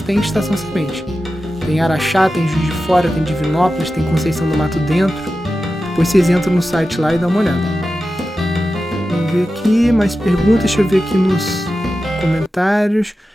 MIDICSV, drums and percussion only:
0, 0, Header, 1, 2, 480
1, 0, Start_track
1, 0, Tempo, 365186
1, 687, Time_signature, 4, 2, 24, 8
1, 16375, End_track
2, 0, Start_track
2, 0, Title_t, "Drums"
2, 208, Note_on_c, 9, 66, 62
2, 210, Note_on_c, 9, 60, 69
2, 210, Note_on_c, 9, 61, 85
2, 213, Note_on_c, 9, 73, 74
2, 218, Note_on_c, 9, 63, 90
2, 339, Note_off_c, 9, 66, 0
2, 341, Note_off_c, 9, 60, 0
2, 341, Note_off_c, 9, 61, 0
2, 344, Note_off_c, 9, 73, 0
2, 350, Note_off_c, 9, 63, 0
2, 452, Note_on_c, 9, 65, 66
2, 454, Note_on_c, 9, 73, 70
2, 456, Note_on_c, 9, 63, 30
2, 583, Note_off_c, 9, 65, 0
2, 585, Note_off_c, 9, 73, 0
2, 588, Note_off_c, 9, 63, 0
2, 692, Note_on_c, 9, 75, 65
2, 693, Note_on_c, 9, 65, 92
2, 693, Note_on_c, 9, 74, 69
2, 694, Note_on_c, 9, 60, 71
2, 700, Note_on_c, 9, 63, 32
2, 823, Note_off_c, 9, 75, 0
2, 824, Note_off_c, 9, 65, 0
2, 825, Note_off_c, 9, 60, 0
2, 825, Note_off_c, 9, 74, 0
2, 831, Note_off_c, 9, 63, 0
2, 935, Note_on_c, 9, 60, 36
2, 937, Note_on_c, 9, 63, 36
2, 1067, Note_off_c, 9, 60, 0
2, 1069, Note_off_c, 9, 63, 0
2, 1165, Note_on_c, 9, 65, 76
2, 1172, Note_on_c, 9, 60, 61
2, 1172, Note_on_c, 9, 73, 72
2, 1173, Note_on_c, 9, 63, 86
2, 1297, Note_off_c, 9, 65, 0
2, 1304, Note_off_c, 9, 60, 0
2, 1304, Note_off_c, 9, 63, 0
2, 1304, Note_off_c, 9, 73, 0
2, 1408, Note_on_c, 9, 73, 69
2, 1416, Note_on_c, 9, 63, 33
2, 1417, Note_on_c, 9, 60, 34
2, 1540, Note_off_c, 9, 73, 0
2, 1548, Note_off_c, 9, 60, 0
2, 1548, Note_off_c, 9, 63, 0
2, 1646, Note_on_c, 9, 65, 97
2, 1649, Note_on_c, 9, 74, 71
2, 1649, Note_on_c, 9, 75, 65
2, 1652, Note_on_c, 9, 63, 34
2, 1656, Note_on_c, 9, 60, 68
2, 1778, Note_off_c, 9, 65, 0
2, 1780, Note_off_c, 9, 75, 0
2, 1781, Note_off_c, 9, 74, 0
2, 1783, Note_off_c, 9, 63, 0
2, 1787, Note_off_c, 9, 60, 0
2, 1884, Note_on_c, 9, 65, 59
2, 1888, Note_on_c, 9, 63, 33
2, 2015, Note_off_c, 9, 65, 0
2, 2019, Note_off_c, 9, 63, 0
2, 2119, Note_on_c, 9, 65, 83
2, 2119, Note_on_c, 9, 66, 64
2, 2126, Note_on_c, 9, 73, 73
2, 2126, Note_on_c, 9, 75, 63
2, 2128, Note_on_c, 9, 60, 74
2, 2128, Note_on_c, 9, 61, 85
2, 2128, Note_on_c, 9, 63, 88
2, 2251, Note_off_c, 9, 65, 0
2, 2251, Note_off_c, 9, 66, 0
2, 2257, Note_off_c, 9, 73, 0
2, 2258, Note_off_c, 9, 75, 0
2, 2259, Note_off_c, 9, 60, 0
2, 2259, Note_off_c, 9, 61, 0
2, 2259, Note_off_c, 9, 63, 0
2, 2364, Note_on_c, 9, 73, 70
2, 2367, Note_on_c, 9, 60, 34
2, 2496, Note_off_c, 9, 73, 0
2, 2499, Note_off_c, 9, 60, 0
2, 2606, Note_on_c, 9, 63, 36
2, 2608, Note_on_c, 9, 74, 77
2, 2609, Note_on_c, 9, 60, 69
2, 2738, Note_off_c, 9, 63, 0
2, 2739, Note_off_c, 9, 74, 0
2, 2740, Note_off_c, 9, 60, 0
2, 2841, Note_on_c, 9, 65, 91
2, 2844, Note_on_c, 9, 75, 71
2, 2851, Note_on_c, 9, 63, 32
2, 2972, Note_off_c, 9, 65, 0
2, 2976, Note_off_c, 9, 75, 0
2, 2982, Note_off_c, 9, 63, 0
2, 3085, Note_on_c, 9, 63, 85
2, 3086, Note_on_c, 9, 73, 73
2, 3088, Note_on_c, 9, 60, 56
2, 3217, Note_off_c, 9, 63, 0
2, 3218, Note_off_c, 9, 73, 0
2, 3219, Note_off_c, 9, 60, 0
2, 3321, Note_on_c, 9, 65, 74
2, 3327, Note_on_c, 9, 73, 73
2, 3452, Note_off_c, 9, 65, 0
2, 3458, Note_off_c, 9, 73, 0
2, 3561, Note_on_c, 9, 60, 72
2, 3561, Note_on_c, 9, 65, 103
2, 3562, Note_on_c, 9, 74, 73
2, 3563, Note_on_c, 9, 75, 64
2, 3568, Note_on_c, 9, 63, 32
2, 3568, Note_on_c, 9, 64, 77
2, 3692, Note_off_c, 9, 60, 0
2, 3692, Note_off_c, 9, 65, 0
2, 3694, Note_off_c, 9, 74, 0
2, 3694, Note_off_c, 9, 75, 0
2, 3699, Note_off_c, 9, 63, 0
2, 3699, Note_off_c, 9, 64, 0
2, 3803, Note_on_c, 9, 63, 35
2, 3803, Note_on_c, 9, 64, 76
2, 3807, Note_on_c, 9, 65, 65
2, 3935, Note_off_c, 9, 63, 0
2, 3935, Note_off_c, 9, 64, 0
2, 3939, Note_off_c, 9, 65, 0
2, 4035, Note_on_c, 9, 60, 68
2, 4035, Note_on_c, 9, 61, 84
2, 4042, Note_on_c, 9, 66, 69
2, 4042, Note_on_c, 9, 73, 75
2, 4043, Note_on_c, 9, 63, 81
2, 4167, Note_off_c, 9, 60, 0
2, 4167, Note_off_c, 9, 61, 0
2, 4173, Note_off_c, 9, 66, 0
2, 4174, Note_off_c, 9, 63, 0
2, 4174, Note_off_c, 9, 73, 0
2, 4281, Note_on_c, 9, 63, 33
2, 4282, Note_on_c, 9, 65, 67
2, 4285, Note_on_c, 9, 73, 66
2, 4412, Note_off_c, 9, 63, 0
2, 4413, Note_off_c, 9, 65, 0
2, 4417, Note_off_c, 9, 73, 0
2, 4519, Note_on_c, 9, 60, 73
2, 4521, Note_on_c, 9, 65, 98
2, 4522, Note_on_c, 9, 63, 35
2, 4523, Note_on_c, 9, 74, 77
2, 4523, Note_on_c, 9, 75, 69
2, 4651, Note_off_c, 9, 60, 0
2, 4653, Note_off_c, 9, 63, 0
2, 4653, Note_off_c, 9, 65, 0
2, 4654, Note_off_c, 9, 74, 0
2, 4655, Note_off_c, 9, 75, 0
2, 4759, Note_on_c, 9, 60, 35
2, 4761, Note_on_c, 9, 63, 35
2, 4890, Note_off_c, 9, 60, 0
2, 4893, Note_off_c, 9, 63, 0
2, 4997, Note_on_c, 9, 63, 95
2, 5004, Note_on_c, 9, 60, 60
2, 5004, Note_on_c, 9, 73, 76
2, 5006, Note_on_c, 9, 65, 78
2, 5129, Note_off_c, 9, 63, 0
2, 5135, Note_off_c, 9, 60, 0
2, 5135, Note_off_c, 9, 73, 0
2, 5137, Note_off_c, 9, 65, 0
2, 5237, Note_on_c, 9, 63, 85
2, 5243, Note_on_c, 9, 73, 69
2, 5249, Note_on_c, 9, 60, 33
2, 5369, Note_off_c, 9, 63, 0
2, 5374, Note_off_c, 9, 73, 0
2, 5381, Note_off_c, 9, 60, 0
2, 5476, Note_on_c, 9, 75, 61
2, 5481, Note_on_c, 9, 65, 94
2, 5481, Note_on_c, 9, 74, 67
2, 5482, Note_on_c, 9, 63, 89
2, 5487, Note_on_c, 9, 60, 62
2, 5608, Note_off_c, 9, 75, 0
2, 5612, Note_off_c, 9, 65, 0
2, 5613, Note_off_c, 9, 63, 0
2, 5613, Note_off_c, 9, 74, 0
2, 5619, Note_off_c, 9, 60, 0
2, 5720, Note_on_c, 9, 65, 60
2, 5723, Note_on_c, 9, 63, 82
2, 5852, Note_off_c, 9, 65, 0
2, 5854, Note_off_c, 9, 63, 0
2, 5958, Note_on_c, 9, 73, 72
2, 5958, Note_on_c, 9, 75, 60
2, 5960, Note_on_c, 9, 65, 84
2, 5961, Note_on_c, 9, 60, 75
2, 5961, Note_on_c, 9, 61, 87
2, 5964, Note_on_c, 9, 64, 94
2, 6089, Note_off_c, 9, 73, 0
2, 6090, Note_off_c, 9, 75, 0
2, 6091, Note_off_c, 9, 65, 0
2, 6092, Note_off_c, 9, 60, 0
2, 6092, Note_off_c, 9, 61, 0
2, 6095, Note_off_c, 9, 64, 0
2, 6194, Note_on_c, 9, 73, 70
2, 6204, Note_on_c, 9, 64, 74
2, 6206, Note_on_c, 9, 60, 34
2, 6326, Note_off_c, 9, 73, 0
2, 6335, Note_off_c, 9, 64, 0
2, 6338, Note_off_c, 9, 60, 0
2, 6441, Note_on_c, 9, 74, 75
2, 6445, Note_on_c, 9, 60, 68
2, 6446, Note_on_c, 9, 63, 33
2, 6573, Note_off_c, 9, 74, 0
2, 6577, Note_off_c, 9, 60, 0
2, 6578, Note_off_c, 9, 63, 0
2, 6676, Note_on_c, 9, 75, 66
2, 6682, Note_on_c, 9, 63, 34
2, 6682, Note_on_c, 9, 65, 95
2, 6807, Note_off_c, 9, 75, 0
2, 6814, Note_off_c, 9, 63, 0
2, 6814, Note_off_c, 9, 65, 0
2, 6920, Note_on_c, 9, 73, 70
2, 6924, Note_on_c, 9, 63, 84
2, 6931, Note_on_c, 9, 60, 59
2, 7051, Note_off_c, 9, 73, 0
2, 7056, Note_off_c, 9, 63, 0
2, 7062, Note_off_c, 9, 60, 0
2, 7156, Note_on_c, 9, 73, 70
2, 7167, Note_on_c, 9, 65, 72
2, 7288, Note_off_c, 9, 73, 0
2, 7298, Note_off_c, 9, 65, 0
2, 7397, Note_on_c, 9, 75, 72
2, 7403, Note_on_c, 9, 74, 67
2, 7405, Note_on_c, 9, 63, 35
2, 7405, Note_on_c, 9, 64, 75
2, 7405, Note_on_c, 9, 65, 98
2, 7408, Note_on_c, 9, 60, 71
2, 7529, Note_off_c, 9, 75, 0
2, 7534, Note_off_c, 9, 74, 0
2, 7536, Note_off_c, 9, 63, 0
2, 7536, Note_off_c, 9, 64, 0
2, 7536, Note_off_c, 9, 65, 0
2, 7540, Note_off_c, 9, 60, 0
2, 7647, Note_on_c, 9, 63, 34
2, 7648, Note_on_c, 9, 65, 64
2, 7778, Note_off_c, 9, 63, 0
2, 7780, Note_off_c, 9, 65, 0
2, 7886, Note_on_c, 9, 63, 80
2, 7887, Note_on_c, 9, 60, 73
2, 7887, Note_on_c, 9, 61, 83
2, 7887, Note_on_c, 9, 73, 67
2, 7889, Note_on_c, 9, 66, 61
2, 8018, Note_off_c, 9, 60, 0
2, 8018, Note_off_c, 9, 61, 0
2, 8018, Note_off_c, 9, 63, 0
2, 8018, Note_off_c, 9, 73, 0
2, 8021, Note_off_c, 9, 66, 0
2, 8124, Note_on_c, 9, 73, 71
2, 8128, Note_on_c, 9, 63, 33
2, 8133, Note_on_c, 9, 65, 69
2, 8255, Note_off_c, 9, 73, 0
2, 8260, Note_off_c, 9, 63, 0
2, 8264, Note_off_c, 9, 65, 0
2, 8361, Note_on_c, 9, 75, 71
2, 8365, Note_on_c, 9, 63, 36
2, 8366, Note_on_c, 9, 60, 68
2, 8369, Note_on_c, 9, 74, 72
2, 8372, Note_on_c, 9, 65, 87
2, 8492, Note_off_c, 9, 75, 0
2, 8496, Note_off_c, 9, 63, 0
2, 8498, Note_off_c, 9, 60, 0
2, 8500, Note_off_c, 9, 74, 0
2, 8504, Note_off_c, 9, 65, 0
2, 8598, Note_on_c, 9, 60, 34
2, 8604, Note_on_c, 9, 63, 35
2, 8730, Note_off_c, 9, 60, 0
2, 8735, Note_off_c, 9, 63, 0
2, 8844, Note_on_c, 9, 60, 62
2, 8844, Note_on_c, 9, 73, 73
2, 8846, Note_on_c, 9, 65, 75
2, 8847, Note_on_c, 9, 63, 89
2, 8975, Note_off_c, 9, 73, 0
2, 8976, Note_off_c, 9, 60, 0
2, 8978, Note_off_c, 9, 65, 0
2, 8979, Note_off_c, 9, 63, 0
2, 9084, Note_on_c, 9, 60, 32
2, 9085, Note_on_c, 9, 63, 31
2, 9087, Note_on_c, 9, 73, 70
2, 9215, Note_off_c, 9, 60, 0
2, 9216, Note_off_c, 9, 63, 0
2, 9219, Note_off_c, 9, 73, 0
2, 9322, Note_on_c, 9, 60, 69
2, 9324, Note_on_c, 9, 75, 69
2, 9325, Note_on_c, 9, 74, 66
2, 9326, Note_on_c, 9, 63, 34
2, 9331, Note_on_c, 9, 65, 94
2, 9454, Note_off_c, 9, 60, 0
2, 9455, Note_off_c, 9, 75, 0
2, 9457, Note_off_c, 9, 63, 0
2, 9457, Note_off_c, 9, 74, 0
2, 9462, Note_off_c, 9, 65, 0
2, 9567, Note_on_c, 9, 63, 36
2, 9573, Note_on_c, 9, 65, 61
2, 9698, Note_off_c, 9, 63, 0
2, 9704, Note_off_c, 9, 65, 0
2, 9800, Note_on_c, 9, 63, 83
2, 9804, Note_on_c, 9, 75, 61
2, 9807, Note_on_c, 9, 60, 65
2, 9807, Note_on_c, 9, 61, 79
2, 9807, Note_on_c, 9, 73, 70
2, 9812, Note_on_c, 9, 65, 79
2, 9812, Note_on_c, 9, 66, 62
2, 9931, Note_off_c, 9, 63, 0
2, 9936, Note_off_c, 9, 75, 0
2, 9938, Note_off_c, 9, 60, 0
2, 9938, Note_off_c, 9, 61, 0
2, 9939, Note_off_c, 9, 73, 0
2, 9944, Note_off_c, 9, 65, 0
2, 9944, Note_off_c, 9, 66, 0
2, 10041, Note_on_c, 9, 63, 71
2, 10044, Note_on_c, 9, 73, 67
2, 10047, Note_on_c, 9, 60, 34
2, 10172, Note_off_c, 9, 63, 0
2, 10176, Note_off_c, 9, 73, 0
2, 10178, Note_off_c, 9, 60, 0
2, 10284, Note_on_c, 9, 63, 34
2, 10285, Note_on_c, 9, 74, 74
2, 10288, Note_on_c, 9, 60, 75
2, 10416, Note_off_c, 9, 63, 0
2, 10416, Note_off_c, 9, 74, 0
2, 10419, Note_off_c, 9, 60, 0
2, 10522, Note_on_c, 9, 75, 66
2, 10526, Note_on_c, 9, 63, 36
2, 10528, Note_on_c, 9, 65, 91
2, 10653, Note_off_c, 9, 75, 0
2, 10657, Note_off_c, 9, 63, 0
2, 10659, Note_off_c, 9, 65, 0
2, 10762, Note_on_c, 9, 63, 98
2, 10767, Note_on_c, 9, 73, 73
2, 10771, Note_on_c, 9, 60, 66
2, 10894, Note_off_c, 9, 63, 0
2, 10898, Note_off_c, 9, 73, 0
2, 10902, Note_off_c, 9, 60, 0
2, 11004, Note_on_c, 9, 65, 75
2, 11005, Note_on_c, 9, 73, 71
2, 11135, Note_off_c, 9, 65, 0
2, 11137, Note_off_c, 9, 73, 0
2, 11243, Note_on_c, 9, 75, 68
2, 11245, Note_on_c, 9, 63, 30
2, 11245, Note_on_c, 9, 64, 81
2, 11245, Note_on_c, 9, 65, 95
2, 11247, Note_on_c, 9, 60, 65
2, 11247, Note_on_c, 9, 74, 64
2, 11375, Note_off_c, 9, 75, 0
2, 11376, Note_off_c, 9, 65, 0
2, 11377, Note_off_c, 9, 63, 0
2, 11377, Note_off_c, 9, 64, 0
2, 11378, Note_off_c, 9, 60, 0
2, 11378, Note_off_c, 9, 74, 0
2, 11478, Note_on_c, 9, 65, 63
2, 11482, Note_on_c, 9, 63, 34
2, 11610, Note_off_c, 9, 65, 0
2, 11614, Note_off_c, 9, 63, 0
2, 11716, Note_on_c, 9, 63, 87
2, 11718, Note_on_c, 9, 66, 62
2, 11724, Note_on_c, 9, 73, 68
2, 11725, Note_on_c, 9, 60, 73
2, 11725, Note_on_c, 9, 61, 83
2, 11847, Note_off_c, 9, 63, 0
2, 11850, Note_off_c, 9, 66, 0
2, 11855, Note_off_c, 9, 73, 0
2, 11856, Note_off_c, 9, 60, 0
2, 11856, Note_off_c, 9, 61, 0
2, 11958, Note_on_c, 9, 65, 69
2, 11963, Note_on_c, 9, 73, 68
2, 11965, Note_on_c, 9, 63, 34
2, 12090, Note_off_c, 9, 65, 0
2, 12094, Note_off_c, 9, 73, 0
2, 12096, Note_off_c, 9, 63, 0
2, 12202, Note_on_c, 9, 65, 87
2, 12202, Note_on_c, 9, 75, 69
2, 12208, Note_on_c, 9, 60, 75
2, 12209, Note_on_c, 9, 63, 33
2, 12209, Note_on_c, 9, 74, 79
2, 12333, Note_off_c, 9, 65, 0
2, 12333, Note_off_c, 9, 75, 0
2, 12340, Note_off_c, 9, 60, 0
2, 12340, Note_off_c, 9, 63, 0
2, 12340, Note_off_c, 9, 74, 0
2, 12444, Note_on_c, 9, 60, 35
2, 12446, Note_on_c, 9, 63, 35
2, 12575, Note_off_c, 9, 60, 0
2, 12577, Note_off_c, 9, 63, 0
2, 12679, Note_on_c, 9, 65, 79
2, 12685, Note_on_c, 9, 73, 66
2, 12686, Note_on_c, 9, 60, 66
2, 12688, Note_on_c, 9, 63, 92
2, 12810, Note_off_c, 9, 65, 0
2, 12816, Note_off_c, 9, 73, 0
2, 12817, Note_off_c, 9, 60, 0
2, 12819, Note_off_c, 9, 63, 0
2, 12924, Note_on_c, 9, 63, 33
2, 12925, Note_on_c, 9, 60, 35
2, 12927, Note_on_c, 9, 73, 75
2, 13055, Note_off_c, 9, 63, 0
2, 13057, Note_off_c, 9, 60, 0
2, 13059, Note_off_c, 9, 73, 0
2, 13161, Note_on_c, 9, 60, 67
2, 13161, Note_on_c, 9, 75, 68
2, 13162, Note_on_c, 9, 65, 95
2, 13166, Note_on_c, 9, 63, 30
2, 13168, Note_on_c, 9, 74, 72
2, 13292, Note_off_c, 9, 60, 0
2, 13292, Note_off_c, 9, 75, 0
2, 13294, Note_off_c, 9, 65, 0
2, 13298, Note_off_c, 9, 63, 0
2, 13300, Note_off_c, 9, 74, 0
2, 13407, Note_on_c, 9, 65, 70
2, 13411, Note_on_c, 9, 63, 38
2, 13539, Note_off_c, 9, 65, 0
2, 13542, Note_off_c, 9, 63, 0
2, 13640, Note_on_c, 9, 75, 62
2, 13643, Note_on_c, 9, 60, 68
2, 13643, Note_on_c, 9, 61, 84
2, 13645, Note_on_c, 9, 73, 65
2, 13648, Note_on_c, 9, 66, 60
2, 13649, Note_on_c, 9, 63, 86
2, 13771, Note_off_c, 9, 75, 0
2, 13775, Note_off_c, 9, 60, 0
2, 13775, Note_off_c, 9, 61, 0
2, 13776, Note_off_c, 9, 73, 0
2, 13780, Note_off_c, 9, 66, 0
2, 13781, Note_off_c, 9, 63, 0
2, 13877, Note_on_c, 9, 60, 32
2, 13881, Note_on_c, 9, 66, 91
2, 13884, Note_on_c, 9, 73, 67
2, 13892, Note_on_c, 9, 63, 70
2, 14009, Note_off_c, 9, 60, 0
2, 14013, Note_off_c, 9, 66, 0
2, 14016, Note_off_c, 9, 73, 0
2, 14023, Note_off_c, 9, 63, 0
2, 14121, Note_on_c, 9, 60, 69
2, 14123, Note_on_c, 9, 74, 74
2, 14133, Note_on_c, 9, 63, 32
2, 14253, Note_off_c, 9, 60, 0
2, 14254, Note_off_c, 9, 74, 0
2, 14265, Note_off_c, 9, 63, 0
2, 14358, Note_on_c, 9, 65, 89
2, 14362, Note_on_c, 9, 75, 60
2, 14370, Note_on_c, 9, 63, 34
2, 14489, Note_off_c, 9, 65, 0
2, 14493, Note_off_c, 9, 75, 0
2, 14501, Note_off_c, 9, 63, 0
2, 14600, Note_on_c, 9, 60, 63
2, 14602, Note_on_c, 9, 73, 70
2, 14604, Note_on_c, 9, 63, 93
2, 14732, Note_off_c, 9, 60, 0
2, 14734, Note_off_c, 9, 73, 0
2, 14736, Note_off_c, 9, 63, 0
2, 14843, Note_on_c, 9, 73, 76
2, 14845, Note_on_c, 9, 65, 77
2, 14975, Note_off_c, 9, 73, 0
2, 14977, Note_off_c, 9, 65, 0
2, 15080, Note_on_c, 9, 60, 63
2, 15083, Note_on_c, 9, 63, 35
2, 15083, Note_on_c, 9, 64, 81
2, 15083, Note_on_c, 9, 74, 66
2, 15083, Note_on_c, 9, 75, 71
2, 15089, Note_on_c, 9, 65, 89
2, 15211, Note_off_c, 9, 60, 0
2, 15214, Note_off_c, 9, 63, 0
2, 15214, Note_off_c, 9, 64, 0
2, 15215, Note_off_c, 9, 74, 0
2, 15215, Note_off_c, 9, 75, 0
2, 15220, Note_off_c, 9, 65, 0
2, 15327, Note_on_c, 9, 63, 36
2, 15327, Note_on_c, 9, 64, 75
2, 15331, Note_on_c, 9, 65, 70
2, 15458, Note_off_c, 9, 63, 0
2, 15458, Note_off_c, 9, 64, 0
2, 15462, Note_off_c, 9, 65, 0
2, 15565, Note_on_c, 9, 73, 78
2, 15566, Note_on_c, 9, 63, 89
2, 15567, Note_on_c, 9, 60, 72
2, 15567, Note_on_c, 9, 61, 91
2, 15696, Note_off_c, 9, 73, 0
2, 15697, Note_off_c, 9, 63, 0
2, 15699, Note_off_c, 9, 60, 0
2, 15699, Note_off_c, 9, 61, 0
2, 15807, Note_on_c, 9, 73, 72
2, 15808, Note_on_c, 9, 65, 67
2, 15939, Note_off_c, 9, 73, 0
2, 15940, Note_off_c, 9, 65, 0
2, 16046, Note_on_c, 9, 74, 69
2, 16047, Note_on_c, 9, 60, 68
2, 16050, Note_on_c, 9, 65, 86
2, 16051, Note_on_c, 9, 63, 36
2, 16051, Note_on_c, 9, 75, 75
2, 16177, Note_off_c, 9, 74, 0
2, 16179, Note_off_c, 9, 60, 0
2, 16181, Note_off_c, 9, 65, 0
2, 16182, Note_off_c, 9, 63, 0
2, 16183, Note_off_c, 9, 75, 0
2, 16288, Note_on_c, 9, 60, 37
2, 16289, Note_on_c, 9, 63, 36
2, 16375, Note_off_c, 9, 60, 0
2, 16375, Note_off_c, 9, 63, 0
2, 16375, End_track
0, 0, End_of_file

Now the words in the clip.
tem estação semente. Tem Araxá, tem Juiz de Fora, tem Divinópolis, tem Conceição do Mato Dentro. Depois vocês entram no site lá e dão uma olhada. Vamos ver aqui, mais perguntas. Deixa eu ver aqui nos comentários.